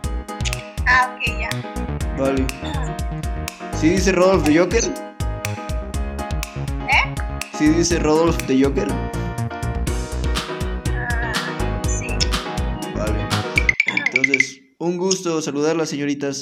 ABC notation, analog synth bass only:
X:1
M:4/4
L:1/16
Q:1/4=122
K:Abdor
V:1 name="Analog synth bass" clef=bass
C,,2 z C,2 z E,,2 z2 C,,2 C, z C,, =D,, | E,,3 F,, z E,, E,2 E, E, z E,, z2 A,,,2 | A,,,2 z A,,2 z A,,,2 z2 A,,,2 A,, z A,,, =C,, | D,,3 E,, z D,, D,2 D, D, z D,, z2 B,,,2 |
C,,2 z C,2 z C,,2 B,,,2 B,,,2 B,, z B,,, B,,, | =B,,,2 B,,,3 z B,,,2 =B,,2 z B,,, z2 A,,,2 | A,,,2 A,,,3 z C,,2 z A,,, A,,2 A,, z A,,, B,,, |]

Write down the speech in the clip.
Ah, ok, ya. Vale. ¿Sí dice Rodolf de Joker? ¿Eh? ¿Sí dice Rodolf de Joker? Ah, sí. Vale. Entonces, un gusto saludarlas, señoritas.